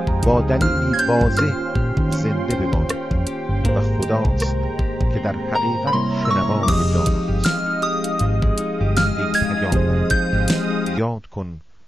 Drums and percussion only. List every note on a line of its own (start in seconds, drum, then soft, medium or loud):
0.07 kick medium
0.23 kick medium
0.23 closed hi-hat medium
0.61 kick loud
0.61 closed hi-hat medium
0.99 closed hi-hat medium
1.21 kick loud
1.37 cross-stick loud
1.37 closed hi-hat medium
1.75 kick medium
1.97 kick loud
2.12 closed hi-hat medium
2.50 closed hi-hat medium
2.73 kick medium
2.89 cross-stick loud
2.89 closed hi-hat medium
3.11 kick medium
3.27 closed hi-hat medium
3.65 kick loud
3.65 closed hi-hat medium
4.03 closed hi-hat medium
4.25 kick medium
4.40 cross-stick loud
4.40 closed hi-hat medium
4.79 kick medium
5.01 kick medium
6.68 kick loud
6.68 closed hi-hat medium
6.68 crash loud
7.06 kick loud
7.06 closed hi-hat medium
7.44 snare loud
7.44 closed hi-hat medium
7.82 closed hi-hat soft
8.04 closed hi-hat medium
8.19 closed hi-hat medium
8.42 kick loud
8.58 closed hi-hat medium
8.97 snare loud
8.97 closed hi-hat medium
9.34 open hi-hat medium
9.72 kick loud
9.72 closed hi-hat medium
10.10 kick loud
10.10 closed hi-hat medium
10.48 snare loud
10.48 closed hi-hat medium
10.86 closed hi-hat soft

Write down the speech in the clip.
با دلیلی واضح زنده بماند و خداست که در حقیقت شنوای داناست. ای پیامبر یاد کن